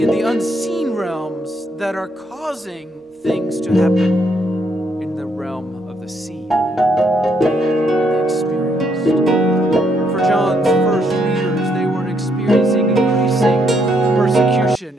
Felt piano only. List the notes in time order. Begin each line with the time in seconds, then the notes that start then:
0.00 D#3 A#3
0.05 F#4 C#5
3.24 D#3 A#3 F#4
3.29 C#5
3.68 G#2 F#3
3.75 A#4 C5
6.50 F5 G#5
6.77 D#5 F#5
6.97 C5 D#5
7.23 G#4 C5
7.41 D#3 A#3 F#4
7.45 C#5
9.06 D#3 A#3 F#4
9.10 G#4
9.71 D#3 A#3 F#4
9.76 C#5
10.19 D#5 F#5
10.47 C5 D#5
10.66 A#4 C#5
10.92 F#4 A#4
12.48 G#3 F#4 A#4
12.53 C5
13.40 G#3 F#4 A#4 G#5
13.45 C5
13.88 F#5
14.15 G#4 C5
14.34 C5 D#5
14.62 D#5 F#5